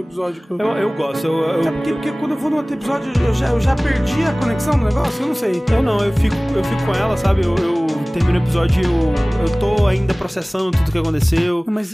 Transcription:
Already playing: D3 F#3 A3 B3
0.62 C#3 E3 A3 C#4
1.12 C#3 E3 A3 C#4
1.25 C#3 E3 A3 C#4
2.83 C#3 E3 A3 C#4
3.14 B1 D3 F#3 A3 B3 D4 F#4, kick, closed hi-hat
3.34 F#4
3.46 D4, closed hi-hat
3.64 D3 F#3 A3 B3, kick, closed hi-hat
3.76 D3 F#3 A3 B3, cross-stick, snare, closed hi-hat
3.96 closed hi-hat
4.10 A1 B3 D4 F#4, closed hi-hat
4.26 closed hi-hat
4.40 D4, closed hi-hat
4.72 B1 B3, kick, closed hi-hat
4.91 closed hi-hat
5.04 cross-stick, snare, closed hi-hat
5.23 closed hi-hat
5.36 closed hi-hat
5.54 closed hi-hat
5.67 A1 C#3 E3 A3 C#4 E4, kick, closed hi-hat
5.99 closed hi-hat
6.16 C#3 E3 A3 C#4, kick, closed hi-hat
6.30 C#3 E3 A3 C#4, cross-stick, snare, closed hi-hat
6.49 closed hi-hat
6.63 E1 A3 C#4 E4, closed hi-hat
6.79 closed hi-hat
6.93 B3, closed hi-hat
7.25 F#1, kick, closed hi-hat
7.43 A3, closed hi-hat
7.57 cross-stick, snare, closed hi-hat
7.76 closed hi-hat
7.89 C#3 E3 A3 C#4, closed hi-hat
8.06 closed hi-hat
8.19 B1 D3 F#3 A3 B3 D4 F#4, kick, closed hi-hat
8.52 closed hi-hat
8.69 D3 F#3 A3 B3, kick, closed hi-hat
8.82 D3 F#3 A3 B3, cross-stick, snare, closed hi-hat
9.01 closed hi-hat
9.14 A1 B3 D4 F#4, closed hi-hat
9.32 closed hi-hat
9.47 closed hi-hat
9.77 B1, kick, closed hi-hat
9.96 closed hi-hat
10.10 cross-stick, snare, closed hi-hat
10.28 closed hi-hat
10.42 closed hi-hat
10.59 closed hi-hat
10.73 A1 A3 C#4 E4, kick, closed hi-hat
10.91 closed hi-hat
11.05 closed hi-hat
11.22 kick, closed hi-hat
11.36 cross-stick, snare, closed hi-hat

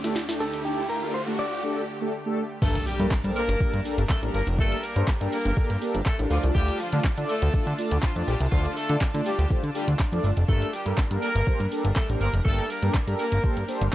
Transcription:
Already playing: D2 D3 A3 G4, riser
0.04 A3 D4 G4 A4, snare, closed hi-hat
0.16 snare, clap
0.29 A3 D4 G4 A4, snare, closed hi-hat
0.40 A4, open hi-hat
0.53 closed hi-hat
0.65 A3 D4 G4 A4
0.90 A#4
1.02 A3 D4 G4 A4
1.14 C5
1.27 A3 D4 G4 A4
1.39 D5
1.63 A3 D4 G4 A4
2.01 A3 D4 G4 A4
2.25 A3 D4 G4 A4
2.62 G1 G3 A3 A#3 D4 G4 A4 A#4 A5, kick, crash, impact, shaker
2.75 closed hi-hat, shaker
2.87 G3 G4, open hi-hat, shaker
2.99 G2 A#3 D4 G4 A4 A#4, closed hi-hat, shaker
3.11 G2, kick, snare, clap, shaker
3.24 G2 A#3 D4 G4 A4 C5, closed hi-hat, shaker
3.36 A#3 A#4, open hi-hat, shaker
3.48 G1, closed hi-hat, shaker
3.60 G2 A#3 D4 G4 A4 A#4, kick, shaker
3.73 G2, closed hi-hat, shaker
3.85 A#3 D4 G4 A4 A#4, open hi-hat, shaker
3.98 G1, closed hi-hat, shaker
4.09 A3 A4, kick, snare, clap, shaker
4.22 A1 A#3 D4 G4 A4 A#4, closed hi-hat, shaker
4.34 G1 A#3 A#4, open hi-hat, shaker
4.47 F1, closed hi-hat, shaker
4.58 G1 A3 A#3 D4 G4 A4 A#4, kick, shaker
4.72 closed hi-hat, shaker
4.83 A#3 A#4, open hi-hat, shaker
4.96 G2 A#3 D4 G4 A4 C5, closed hi-hat, shaker
5.08 G2, kick, snare, clap, shaker
5.20 G2 A#3 D4 G4 A4 A#4, closed hi-hat, shaker
5.32 A#3 A#4, open hi-hat, shaker
5.45 G1, closed hi-hat, shaker
5.57 G2 A#3 D4 G4 A4 A#4, kick, shaker
5.70 G2, closed hi-hat, shaker
5.81 A#3 D4 G4 A4 A#4, open hi-hat, shaker
5.95 G1, closed hi-hat, shaker
6.06 A3 A4, kick, snare, clap, shaker
6.19 A1 A#3 D4 G4 A4 A#4, closed hi-hat, shaker
6.30 D2 D3 F3 A3 D4 F4 A4 D5 A5, open hi-hat, shaker
6.43 C2, closed hi-hat, shaker
6.55 D2 G3 G4, kick, shaker
6.68 closed hi-hat, shaker
6.80 F3 F4, open hi-hat, shaker
6.92 D3 A3 D4 F4 A4 D5, closed hi-hat, shaker
7.04 D3, kick, snare, clap, shaker
7.17 D3 A3 D4 F4 A4 D5, closed hi-hat, shaker
7.29 A3 A4, open hi-hat, shaker
7.42 D2, closed hi-hat, shaker
7.53 D3 A3 D4 F4 A4 D5, kick, shaker
7.67 D3, closed hi-hat, shaker
7.78 A3 D4 F4 A4 D5, open hi-hat, shaker
7.91 D2, closed hi-hat, shaker
8.02 F3 F4, kick, snare, clap, shaker
8.15 F2 A3 D4 F4 A4 D5, closed hi-hat, shaker
8.27 A#1 G3 G4, open hi-hat, shaker
8.40 C2, closed hi-hat, shaker
8.52 D2 F3 A3 D4 F4 A4 D5, kick, shaker
8.65 closed hi-hat, shaker
8.77 A3 A4, open hi-hat, shaker
8.89 D3 A3 D4 F4 A4 D5, closed hi-hat, shaker
9.01 D3, kick, snare, clap, shaker
9.14 D3 A3 D4 F4 A4 D5, closed hi-hat, shaker
9.26 G3 G4, open hi-hat, shaker
9.39 D2, closed hi-hat, shaker
9.50 D3 A3 D4 F4 A4 C5, kick, shaker
9.63 D3, closed hi-hat, shaker
9.75 G3 A3 D4 F4 G4 A4 D5, open hi-hat, shaker
9.88 D2, closed hi-hat, shaker
9.99 kick, snare, clap, shaker
10.12 F2 A3 D4 F4 A4 D5, closed hi-hat, shaker
10.24 G1, open hi-hat, shaker
10.37 F1, closed hi-hat, shaker
10.48 G1 G3 A3 A#3 D4 G4 A4 A#4, kick, shaker
10.62 closed hi-hat, shaker
10.73 G3 G4, open hi-hat, shaker
10.86 G2 A#3 D4 G4 A4 A#4, closed hi-hat, shaker
10.98 G2, kick, snare, clap, shaker
11.10 G2 A#3 D4 G4 A4 A#4, closed hi-hat, shaker
11.22 A#3 A#4, open hi-hat, shaker
11.35 G1, closed hi-hat, shaker
11.47 G2 A#3 D4 G4 A4 C5, kick, shaker
11.60 G2, closed hi-hat, shaker
11.71 A#3 D4 G4 A4 A#4, open hi-hat, shaker
11.85 G1, closed hi-hat, shaker
11.96 A3 A4, kick, snare, clap, shaker
12.09 A1 A#3 D4 G4 A4 C5, closed hi-hat, shaker
12.21 G1 A#3 A#4, open hi-hat, shaker
12.34 F1, closed hi-hat, shaker
12.45 G1 A3 A#3 D4 G4 A4 A#4, kick, shaker
12.59 closed hi-hat, shaker
12.70 A#3 A#4, open hi-hat, shaker
12.83 G2 A#3 D4 G4 A4 A#4, closed hi-hat, shaker
12.94 G2, kick, snare, clap, shaker
13.07 G2 A#3 D4 G4 A4 A#4, closed hi-hat, shaker
13.19 A#3 A#4, open hi-hat, shaker
13.32 G1, closed hi-hat, shaker
13.43 G2 A#3 D4 G4 A4 C5, kick, shaker
13.57 G2, closed hi-hat, shaker
13.68 A#3 D4 G4 A4 C5, open hi-hat, shaker
13.81 G1, closed hi-hat, shaker

